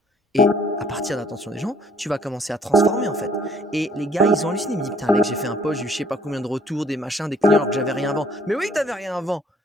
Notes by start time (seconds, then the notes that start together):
0.38 G#3 D#4 F4 G4
2.73 G#3 D#4 F4 G4
4.20 G#3 D#4 F4 G4
5.09 G#3 D#4 F4 G4
7.43 G#3 D#4 F4 G4